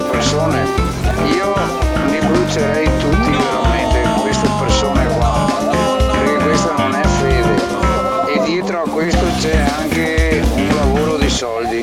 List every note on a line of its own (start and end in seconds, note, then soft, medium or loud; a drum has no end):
0.00 0.16 C4 medium
0.00 0.53 D4 medium
0.00 0.13 F4 medium
0.00 0.12 A4 medium
0.00 0.12 C5 medium
0.00 closed hi-hat medium
0.13 0.23 D2 medium
0.13 muted clean electric guitar stroke soft
0.13 closed hi-hat soft
0.25 0.52 G1 medium
0.25 muted clean electric guitar stroke soft
0.25 snare medium
0.40 closed hi-hat soft
0.51 0.63 F1 medium
0.51 0.65 C4 medium
0.51 0.65 F4 medium
0.51 0.77 G4 loud
0.51 0.65 A4 medium
0.51 0.64 C5 medium
0.51 closed hi-hat medium
0.66 muted clean electric guitar stroke medium
0.66 closed hi-hat medium
0.77 1.11 F1 loud
0.77 0.88 F3 medium
0.77 0.98 A3 medium
0.77 0.91 D#4 medium
0.77 0.90 G4 medium
0.77 0.90 A4 loud
0.77 0.90 C5 medium
0.77 kick loud
0.77 closed hi-hat medium
0.91 muted clean electric guitar stroke soft
0.91 closed hi-hat medium
1.03 1.84 G4 loud
1.03 muted clean electric guitar stroke soft
1.03 kick loud
1.03 closed hi-hat medium
1.17 1.28 F1 medium
1.17 1.27 A3 medium
1.17 1.28 A3 medium
1.17 1.29 D#4 medium
1.17 1.29 G4 medium
1.17 1.29 D5 medium
1.17 closed hi-hat medium
1.29 muted clean electric guitar stroke soft
1.29 snare loud
1.43 1.54 A3 medium
1.43 1.55 D#4 medium
1.43 1.55 G4 medium
1.43 1.56 D5 medium
1.43 muted slap bass stroke soft
1.43 closed hi-hat medium
1.56 1.67 A1 medium
1.56 1.67 A3 medium
1.56 muted clean electric guitar stroke soft
1.56 open hi-hat medium
1.69 1.79 C4 medium
1.69 muted clean electric guitar stroke soft
1.69 closed hi-hat soft
1.82 2.60 D#4 loud
1.82 muted clean electric guitar stroke soft
1.82 kick medium
1.82 closed hi-hat medium
1.95 2.06 A1 medium
1.95 muted clean electric guitar stroke soft
1.95 closed hi-hat medium
2.08 2.28 A3 medium
2.08 2.19 A3 medium
2.08 2.22 D#4 medium
2.08 2.22 G4 medium
2.08 2.21 C5 medium
2.08 closed hi-hat medium
2.21 2.32 C2 medium
2.21 2.31 G3 medium
2.21 muted clean electric guitar stroke soft
2.21 closed hi-hat soft
2.34 2.61 G1 medium
2.34 2.45 A3 medium
2.34 snare medium
2.47 muted clean electric guitar stroke soft
2.47 closed hi-hat soft
2.59 2.72 F1 medium
2.59 2.77 A3 medium
2.59 3.09 D#4 medium
2.59 2.74 D#4 medium
2.59 2.73 G4 medium
2.59 2.74 D5 medium
2.59 muted clean electric guitar stroke soft
2.59 closed hi-hat medium
2.74 2.84 C4 medium
2.74 muted clean electric guitar stroke soft
2.74 closed hi-hat soft
2.86 3.19 F1 loud
2.86 3.03 A3 loud
2.86 2.98 C4 medium
2.86 3.00 D#4 loud
2.86 3.00 G4 loud
2.86 2.99 C5 loud
2.86 kick loud
2.86 closed hi-hat medium
2.99 muted clean electric guitar stroke soft
2.99 snare soft
2.99 closed hi-hat medium
3.12 3.67 G4 loud
3.12 muted clean electric guitar stroke soft
3.12 kick loud
3.12 closed hi-hat medium
3.25 3.37 F1 medium
3.25 3.36 A3 medium
3.25 3.37 A3 medium
3.25 3.37 D#4 medium
3.25 3.38 G4 medium
3.25 3.38 D5 medium
3.25 closed hi-hat soft
3.38 muted clean electric guitar stroke soft
3.38 snare loud
3.51 3.63 A3 medium
3.51 3.64 D#4 medium
3.51 3.64 G4 medium
3.51 3.64 C5 medium
3.51 muted slap bass stroke soft
3.51 closed hi-hat medium
3.64 3.76 A1 medium
3.64 3.76 A3 medium
3.64 3.80 F4 medium
3.64 muted clean electric guitar stroke soft
3.64 kick loud
3.64 open hi-hat medium
3.78 3.88 C4 medium
3.78 4.31 D#4 medium
3.78 muted clean electric guitar stroke soft
3.78 closed hi-hat soft
3.91 muted clean electric guitar stroke soft
3.91 kick loud
3.91 closed hi-hat medium
4.04 4.15 A1 medium
4.04 muted clean electric guitar stroke soft
4.04 closed hi-hat soft
4.16 4.37 A3 medium
4.16 4.28 A3 medium
4.16 4.30 D#4 loud
4.16 4.29 G4 medium
4.16 4.29 C5 medium
4.16 closed hi-hat medium
4.30 4.41 C2 medium
4.30 4.40 G3 medium
4.30 muted clean electric guitar stroke soft
4.30 closed hi-hat soft
4.43 4.65 G1 medium
4.43 4.54 A3 medium
4.43 muted clean electric guitar stroke soft
4.43 snare loud
4.58 closed hi-hat soft
4.68 4.81 F1 medium
4.68 4.82 A3 medium
4.68 4.94 C4 medium
4.68 4.82 D#4 medium
4.68 4.82 G4 medium
4.68 4.81 C5 medium
4.68 muted clean electric guitar stroke soft
4.68 kick loud
4.68 closed hi-hat medium
4.82 4.93 G3 medium
4.82 muted clean electric guitar stroke soft
4.82 closed hi-hat medium
4.94 5.28 G1 medium
4.94 5.06 G3 medium
4.94 5.12 A3 medium
4.94 5.08 D4 loud
4.94 5.15 D#4 medium
4.94 5.08 F4 loud
4.94 5.07 C5 loud
4.94 kick loud
4.94 closed hi-hat medium
5.08 muted clean electric guitar stroke soft
5.08 snare soft
5.08 closed hi-hat medium
5.15 5.23 D#4 medium
5.21 5.75 D4 medium
5.21 muted clean electric guitar stroke soft
5.21 kick medium
5.21 closed hi-hat medium
5.34 5.45 G1 medium
5.34 5.45 F3 medium
5.34 5.46 A3 medium
5.34 5.46 D4 medium
5.34 5.47 F4 medium
5.34 5.47 D5 medium
5.34 closed hi-hat medium
5.48 muted clean electric guitar stroke soft
5.48 snare loud
5.60 5.73 A3 medium
5.60 5.73 D4 medium
5.60 5.73 F4 medium
5.60 5.74 D5 medium
5.60 muted slap bass stroke soft
5.60 closed hi-hat medium
5.73 5.85 D2 loud
5.73 5.84 F3 medium
5.73 6.26 C4 medium
5.73 open hi-hat medium
5.87 5.97 C4 medium
5.87 muted clean electric guitar stroke soft
5.87 closed hi-hat medium
5.99 muted clean electric guitar stroke soft
5.99 kick loud
5.99 closed hi-hat medium
6.13 6.24 D2 medium
6.13 muted clean electric guitar stroke soft
6.13 closed hi-hat medium
6.26 6.37 G3 medium
6.26 6.43 A3 medium
6.26 6.40 D4 medium
6.26 6.75 D4 loud
6.26 6.39 F4 medium
6.26 6.39 C5 medium
6.26 closed hi-hat medium
6.39 6.50 F2 medium
6.39 6.49 F3 medium
6.39 muted clean electric guitar stroke soft
6.39 closed hi-hat soft
6.51 6.64 C2 medium
6.51 6.63 F3 medium
6.51 snare medium
6.66 muted clean electric guitar stroke soft
6.66 closed hi-hat soft
6.77 6.90 G2 loud
6.77 6.95 A3 medium
6.77 7.06 D4 loud
6.77 6.92 D4 medium
6.77 6.91 F4 medium
6.77 6.92 D5 medium
6.77 muted clean electric guitar stroke soft
6.77 closed hi-hat medium
6.92 7.02 G3 medium
6.92 muted clean electric guitar stroke medium
6.92 closed hi-hat medium
7.04 7.37 G1 loud
7.04 7.15 G3 medium
7.04 7.21 A3 medium
7.04 7.18 D4 medium
7.04 7.82 F4 loud
7.04 7.17 F4 medium
7.04 7.17 C5 medium
7.04 kick loud
7.04 closed hi-hat medium
7.17 muted clean electric guitar stroke soft
7.17 snare soft
7.17 closed hi-hat medium
7.31 muted clean electric guitar stroke soft
7.31 kick medium
7.31 closed hi-hat medium
7.43 7.55 G1 medium
7.43 7.54 F3 medium
7.43 7.56 A3 soft
7.43 7.56 D4 medium
7.43 7.56 F4 medium
7.43 7.56 D5 medium
7.43 closed hi-hat medium
7.56 muted clean electric guitar stroke soft
7.56 snare loud
7.69 7.82 A3 medium
7.69 7.82 D4 medium
7.69 7.82 F4 medium
7.69 7.83 C5 medium
7.69 muted slap bass stroke soft
7.69 closed hi-hat medium
7.82 7.94 D2 medium
7.82 7.93 F3 medium
7.82 8.57 C4 medium
7.82 kick loud
7.82 open hi-hat medium
7.97 8.06 G3 medium
7.97 muted clean electric guitar stroke soft
7.97 closed hi-hat soft
8.09 muted clean electric guitar stroke soft
8.22 muted clean electric guitar stroke medium
8.35 8.46 G3 medium
8.35 8.52 A3 medium
8.35 8.48 D4 medium
8.35 8.48 F4 medium
8.35 8.47 C5 loud
8.48 8.58 F3 medium
8.48 muted clean electric guitar stroke soft
8.61 8.72 G3 medium
8.61 muted clean electric guitar stroke soft
8.87 9.00 A3 medium
8.87 9.00 D4 medium
8.87 9.00 F4 medium
8.87 8.99 C5 medium
8.87 muted clean electric guitar stroke soft
9.00 9.11 F3 medium
9.00 muted clean electric guitar stroke soft
9.12 9.46 C2 loud
9.12 9.29 A#3 loud
9.12 9.24 C4 medium
9.12 9.26 D4 loud
9.12 9.26 E4 loud
9.12 9.25 C5 loud
9.12 kick loud
9.12 crash loud
9.26 muted clean electric guitar stroke medium
9.26 closed hi-hat medium
9.39 muted clean electric guitar stroke soft
9.39 closed hi-hat medium
9.52 9.63 C2 medium
9.52 9.63 A#3 medium
9.52 9.64 D4 medium
9.52 9.64 E4 medium
9.52 9.65 D5 medium
9.52 kick medium
9.52 closed hi-hat medium
9.65 muted clean electric guitar stroke soft
9.65 snare loud
9.78 9.90 A#3 medium
9.78 9.90 D4 medium
9.78 9.91 E4 medium
9.78 9.92 D5 medium
9.78 muted slap bass stroke medium
9.78 closed hi-hat medium
9.91 10.03 E2 loud
9.91 10.02 A#3 medium
9.91 closed hi-hat medium
10.05 10.15 C4 medium
10.05 muted clean electric guitar stroke soft
10.05 closed hi-hat medium
10.18 muted clean electric guitar stroke soft
10.18 kick loud
10.18 closed hi-hat loud
10.31 10.41 E2 medium
10.31 muted clean electric guitar stroke soft
10.31 snare soft
10.31 closed hi-hat medium
10.43 10.63 A#3 medium
10.43 10.54 A#3 medium
10.43 10.57 D4 medium
10.43 10.56 E4 medium
10.43 10.56 C5 loud
10.43 kick medium
10.43 closed hi-hat medium
10.57 10.67 G2 medium
10.57 10.67 G3 medium
10.57 muted clean electric guitar stroke soft
10.57 closed hi-hat soft
10.69 10.91 C2 medium
10.69 10.80 A#3 medium
10.69 snare loud
10.83 muted clean electric guitar stroke soft
10.83 kick loud
10.83 closed hi-hat soft
10.95 11.07 A#1 medium
10.95 11.12 A#3 medium
10.95 11.09 D4 medium
10.95 11.08 E4 medium
10.95 11.09 D5 loud
10.95 muted clean electric guitar stroke soft
10.95 open hi-hat medium
11.09 11.19 C4 medium
11.09 muted clean electric guitar stroke soft
11.09 closed hi-hat medium
11.21 11.38 C2 loud
11.21 11.38 A#3 loud
11.21 11.32 C4 medium
11.21 11.35 D4 loud
11.21 11.34 E4 loud
11.21 11.34 C5 loud
11.21 kick loud
11.21 closed hi-hat medium
11.35 muted clean electric guitar stroke soft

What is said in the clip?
persone. Io li brucerei tutti veramente, queste persone qua, perché questa non è fede. E dietro a questo c'è anche un lavoro di soldi.